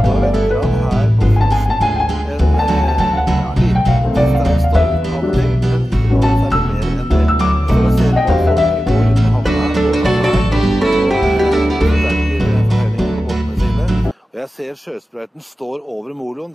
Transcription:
X:1
M:4/4
L:1/8
Q:"Swing" 1/4=204
K:D
V:1 name="Hollow-body jazz guitar"
z8 | z8 | z8 | z8 |
z8 | z8 | z8 | z8 |
[DB]2 [DA] [DB] [Fd] [Fd]2 [DB]- | [DB] [CA]2 [B,G]2 [B,G] [DA] [B,G] | [DB]4 z4 | z8 |]
V:2 name="Fiddle"
z8 | z8 | z8 | z8 |
z8 | z8 | z8 | z8 |
F2 D F A A2 G- | G E2 E2 E E E | F4 z4 | z8 |]
V:3 name="Upright piano"
=f d A B4 z | z [^ga] g [ga] g [=g^g]2 z | z [^ga] a [ga] a [=f^f]2 z | z g =f2 d f d f |
[Be]6 z2 | z2 a2 e' z3 | z e' d'2 z3 [^dfg] | [=c=f] [Be] e6 |
[A,B,DFA]3 z4 z | z4 z [G,B,DEG]3 | [F,A,B,DF] z3 [F,A,B,DF]3 z | [F,A,B,DF] z6 [E,G,B,DE] |]
V:4 name="Upright piano"
[E,A,B,]3 z [E,A,B,] z3 | [D,^E,B,] z6 z | [E,F,B,]8 | z3 [^D,A,=C]3 z2 |
z3 [F,G,D] z4 | z [F,B,C]3 z4 | [F,B,E]4 [A,=C^D]3 z | [G,DF]3 z [B,CF]4 |
z8 | z8 | z8 | z8 |]
V:5 name="Steel-string acoustic guitar"
[G,B,EG] z [G,B,EG] z [G,B,EG] z [G,B,EG] z | [D,^G,B,^E^G] z [D,G,B,EG] z [D,G,B,EG] z [D,G,B,EG] z | [D,F,A,DFB] z [D,F,A,DFB] z [D,F,A,DFB] z [D,F,A,DFB] z | [B,,F,A,^DF] z [B,,F,A,DF] z [B,,F,A,DF] z [B,,F,A,DF] z |
[E,B,DG] z [E,B,DG] z [E,B,DG] z [E,B,DG] z | [C,E,A,CF] z [C,E,A,CF] z [C,E,A,CF] z [C,E,A,CF] z | [D,F,A,DFB] z [D,F,A,DFB] z [B,,F,A,^DF] z [B,,F,A,DF] z | [E,B,DG] z [E,B,DG] z [C,E,A,CF] z [C,E,A,CF] z |
[D,F,A,DFB] z [D,F,A,DFB] z [D,F,A,DFB] z [D,F,A,DFB] z | [G,B,EG] z [G,B,EG] z [G,B,EG] z [G,B,EG] z | [D,F,A,DFB] z [D,F,A,DFB] z [D,F,A,DFB] z [D,F,A,DFB] z | [D,F,A,DFB] z [D,F,A,DFB] z [D,F,A,DFB] z [D,F,A,DFB] z |]
V:6 name="Upright bass" clef=bass
G,,,4 B,,,2 A,,,2 | ^G,,,4 D,,4 | D,,4 D,,2 C,,2 | B,,,2 B,,,2 =C,,2 ^D,,2 |
E,,4 B,,,4 | A,,,4 E,,,4 | D,,4 B,,,4 | E,,4 A,,,4 |
D,,4 B,,,2 A,,,2 | G,,,4 D,,4 | D,,4 A,,,4 | D,,4 A,,,4 |]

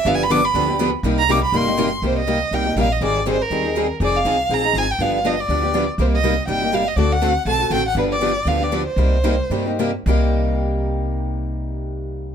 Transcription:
X:1
M:4/4
L:1/8
Q:"Swing" 1/4=242
K:Cm
V:1 name="Violin"
(3f a =b d' b3 z2 | z b d' =b c'3 z | c e3 g2 f e | d2 c B4 z |
d f3 b2 a g | f2 e d4 z | c e3 g2 f e | d ^f3 =a2 g f |
=B d3 f d2 c- | c6 z2 | z8 | z8 |]
V:2 name="Steel-string acoustic guitar"
[D,F,=B,DG] z [D,F,B,DG] z [D,F,B,DG] [B,DG] [D,F,B,DG] z | [C,G,B,EG] z [C,G,B,EG] z [C,G,B,EG] [B,EG] [C,G,B,EG] z | [C,G,B,EG] z [C,G,B,EG] z [C,G,B,EG] [B,EG] [C,G,B,EG] z | [E,G,CEA] z [E,G,CEA] z [E,G,CEA] [CEA] [E,G,CEA] z |
[F,CEA] z [F,CEA] z [F,CEA] [CEA] [F,CEA] z | [D,F,=B,DG] z [D,F,B,DG] z [D,F,B,DG] [B,DG] [D,F,B,DG] z | [C,G,B,EG] z [C,G,B,EG] z [C,G,B,EG] [B,EG] [C,G,B,EG] z | [D,=A,C^F=A] z [D,A,CFA] z [D,A,CFA] [CFA] [D,A,CFA] z |
[D,F,=B,DG] z [D,F,B,DG] z [D,F,B,DG] [B,DG] [D,F,B,DG] z | [C,G,B,EG] z [C,G,B,EG] z [C,G,B,EG] [B,EG] [C,G,B,EG] z | [C,G,B,EG]8- | [C,G,B,EG]8 |]
V:3 name="Steel-string acoustic guitar"
[D,F,=B,DG] z [D,F,B,DG] z [D,F,B,DG] z [D,F,B,DG] z | [C,G,B,EG] z [C,G,B,EG] z [C,G,B,EG] z [C,G,B,EG] z | [C,G,B,EG] z [C,G,B,EG] z [C,G,B,EG] z [C,G,B,EG] z | [E,G,CEA] z [E,G,CEA] z [E,G,CEA] z [E,G,CEA] z |
[F,CEA] z [F,CEA] z [F,CEA] z [F,CEA] z | [D,F,=B,DG] z [D,F,B,DG] z [D,F,B,DG] z [D,F,B,DG] z | [C,G,B,EG] z [C,G,B,EG] z [C,G,B,EG] z [C,G,B,EG] z | [D,=A,C^F=A] z [D,A,CFA] z [D,A,CFA] z [D,A,CFA] z |
[D,F,=B,DG] z [D,F,B,DG] z [D,F,B,DG] z [D,F,B,DG] z | [C,G,B,EG] z [C,G,B,EG] z [C,G,B,EG] z [C,G,B,EG] z | [C,G,B,EG]8- | [C,G,B,EG]8 |]
V:4 name="Upright bass" clef=bass
G,,,4 D,,4 | C,,4 G,,,4 | C,,4 C,,2 B,,,2 | A,,,4 E,,4 |
F,,,2 C,,2 B,,,2 A,,,2 | G,,,4 D,,4 | C,,4 G,,,4 | D,,4 =B,,,2 =A,,,2 |
G,,,4 D,,4 | C,,4 G,,4 | C,,8- | C,,8 |]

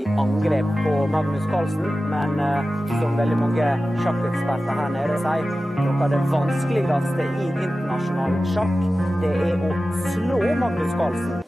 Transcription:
X:1
M:4/4
L:1/8
Q:"Swing 16ths" 1/4=84
K:Ab
V:1 name="Clean electric guitar" clef=bass
A,, E, C E, C A, E, A, | B,, F, D F, D A, F, A, | D, F, C F, C A, F, _G,, | _G,, F, D F, D B, F, B, |]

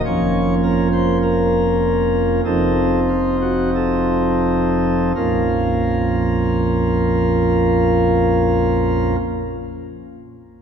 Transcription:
X:1
M:4/4
L:1/16
Q:1/4=44
K:Bbm
V:1 name="Pipe organ"
d2 B c B4 =A2 F G A4 | [B,,,F,,F,B,DFB]16 |]
V:2 name="Pipe organ" clef=bass
[F,,,F,,F,B,D]8 [F,,,F,,F,CE]8 | z16 |]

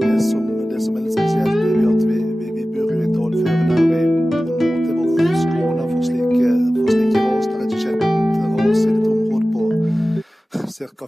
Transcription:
X:1
M:3/4
L:1/16
Q:"Swing 16ths" 1/4=105
K:Em
V:1 name="Nylon-string guitar"
E8 G2 A2- | A8- A2 z2 | F3/2 F/2 E4 D2 E4 | G4 z8 |
A2 G4 F2 G4 | A4 z8 |]
V:2 name="Marimba"
z3 A2 A,2 A2 A,2 F | z A,2 A2 A,2 A2 A,2 F | z B,2 B2 B,2 B2 B,2 G | z B,2 B2 B,2 B2 B,2 G |
z A,2 A2 A,2 A2 A,2 G | z A,2 A2 A,2 A2 A,2 G |]
V:3 name="Marimba" clef=bass
A,8 E,4 | A,8 E,4 | E,8 B,4 | E,8 B,4 |
A,8 E,4 | A,8 E,4 |]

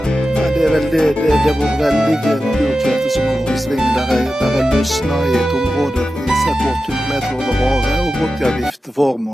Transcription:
X:1
M:4/4
L:1/8
Q:"Swing" 1/4=193
K:Dmix
V:1 name="Violin"
c6- c z | a g f e2 f e B | c6- c z | a g f d2 e d A |
B6- B z | b a3 g2 f g- | g6 z f |]
V:2 name="Steel-string acoustic guitar"
[C,E,G,CEA] z [C,E,G,CEA] z [C,E,G,CEA] z [C,E,G,CEA] [G,CEA] | [^C,E,A,^CG] z [C,E,A,CG] z [C,E,A,CG] z [C,E,A,CG] [A,CG] | [D,G,CDG] z [D,G,CDG] z [D,G,CDG] z [D,G,CDG] [CDG] | [D,A,CFA] z [D,A,CFA] z [D,A,CFA] z [D,A,CFA] [CFA] |
[E,B,DG] z [E,B,DG] z [E,B,DG] z [E,B,DG] [B,DG] | [D,G,CDG] z [D,G,CDG] z [D,G,CDG] z [D,G,CDG] [CDG] | [D,F,B,DG] z [D,F,B,DG] z [D,F,B,DG] z [D,F,B,DG] [B,DG] |]
V:3 name="Upright bass" clef=bass
C,,4 G,,,4 | ^C,,4 A,,4 | D,,4 A,,,4 | D,,4 C,,2 D,,2 |
E,,4 F,,2 E,,2 | D,,4 A,,,4 | G,,,4 D,,4 |]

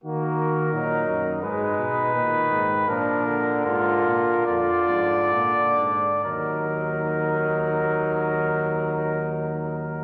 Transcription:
X:1
M:4/4
L:1/8
Q:1/4=72
K:Ebm
V:1 name="Trumpet"
B4 c4 | B2 B2 =d4 | B8 |]
V:2 name="Flugelhorn"
G2 E2 E4 | =D2 F2 F2 D2 | E8 |]
V:3 name="Trombone" clef=bass
B,2 G,2 A,2 E,2 | F, =D,3 D,4 | G,8 |]
V:4 name="Bass trombone" clef=bass
E,2 B,, G,, A,, C, B,, A,, | B,,2 A,, B,, F,, A,, B,, A,, | E,,8 |]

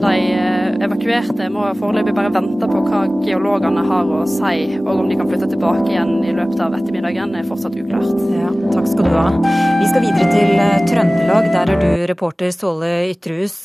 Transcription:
X:1
M:4/4
L:1/16
Q:"Swing 16ths" 1/4=80
K:Ddor
V:1 name="Flute"
z16 | z16 | z16 | z2 g4 f4 e4 d2 |]
V:2 name="Tine electric piano"
[G,A,B,DF]8 z2 [G,A,B,DF]4 [G,B,CDE]2- | [G,B,CDE]3 [G,B,CDG]6- [G,B,CDG] [G,B,CDE]4 [G,A,B,CE]2- | [G,A,B,CE]6 z4 [G,A,B,CG]4 [G,A,B,CE]2 | [F,A,CD_E=E]6 [E,F,A,CDG]8 z2 |]
V:3 name="Analog synth bass" clef=bass
z16 | z16 | z16 | D,,2 z12 D,,2 |]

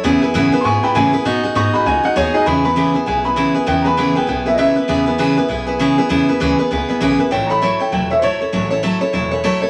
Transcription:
X:1
M:4/4
L:1/8
Q:"Swing" 1/4=198
K:E
V:1 name="Upright piano"
e'3 z [g=c'^c'] [=gb] ^g2 | z2 c' b g f c [DG] | [^ab] b3 g b2 z | =g [^ab]2 g g e [de]2- |
[de]4 z4 | z8 | =g [^ab]2 g g e [=c^c]2- | [=c^c]4 z4 |]
V:2 name="Steel-string acoustic guitar"
[C,E,B,EGB] [B,EGB] [C,E,B,EGB] [B,EGB] [B,EGB] [B,EGB] [C,E,B,EGB] [B,EGB] | [B,DFG] [DFG] [B,DFG] [DFG] [B,DFG] [DFG] [B,DFG] [DFG] | [C,E,B,EGB] [B,EGB] [C,E,B,EGB] [B,EGB] [B,EGB] [B,EGB] [C,E,B,EGB] [B,EGB] | [C,E,B,EGB] [B,EGB] [C,E,B,EGB] [B,EGB] [B,EGB] [B,EGB] [C,E,B,EGB] [B,EGB] |
[C,E,B,EGB] [B,EGB] [C,E,B,EGB] [B,EGB] [B,EGB] [B,EGB] [C,E,B,EGB] [B,EGB] | [C,E,B,EGB] [B,EGB] [C,E,B,EGB] [B,EGB] [B,EGB] [B,EGB] [C,E,B,EGB] [B,EGB] | [F,A,EAc] [EAc] [F,A,EAc] [EAc] [F,EAc] [EAc] [F,A,EAc] [EAc] | [F,A,EAc] [EAc] [F,A,EAc] [EAc] [F,EAc] [EAc] [F,A,EAc] [EAc] |]
V:3 name="Upright bass" clef=bass
E,, z F,, z G,, z A,, z | B,, z G,, z C,, z D,, z | E,,3 z B,,,3 z | E,,3 z B,,,3 z |
E,,3 z B,,,3 z | E,, z =D,, z C,, z B,,, z | A,,,3 z E,,,3 z | A,,,3 z E,,,3 z |]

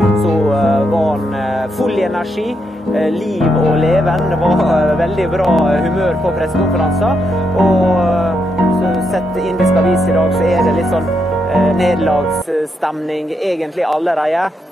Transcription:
X:1
M:3/4
L:1/16
Q:1/4=59
K:G#m
V:1 name="Grand piano"
G8 z4 | [K:Ebm] e g e B b g e B b g e B | e g e B b g e B b g e B | d g d B b g d B b g d B |]
V:2 name="Grand piano"
G,,2 [G,B,D]4 [G,B,D]4 [G,B,D]2 | [K:Ebm] [E,,,E,,]4 [G,B,E]4 [G,B,E]4 | [G,,,G,,]4 [G,B,E]4 [G,B,E]4 | [G,,,G,,]4 [G,B,]4 [G,B,]4 |]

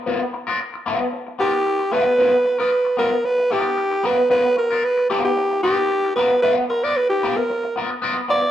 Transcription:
X:1
M:4/4
L:1/16
Q:1/4=113
K:C
V:1 name="Alto saxophone"
z8 z2 G4 B2- | B3 B3 ^A2 B2 G4 B2 | B2 ^A2 B2 G G3 G4 B2 | B2 ^A d B G2 A3 z4 d2 |]
V:2 name="Clean electric guitar"
[B,F^A] z2 [B,FA] z2 [B,FA]2 z2 [B,FA] z3 [B,FA]2 | [B,F^A] z2 [B,FA] z2 [B,FA] z3 [B,FA]2 z2 [B,FA] z | [B,F^A] z2 [B,FA] z2 [B,FA]2 z2 [B,FA] z3 [B,FA] z | [B,F^A]2 z [B,FA] z2 [B,FA] z3 [B,FA] z [B,FA] z [B,FA] z |]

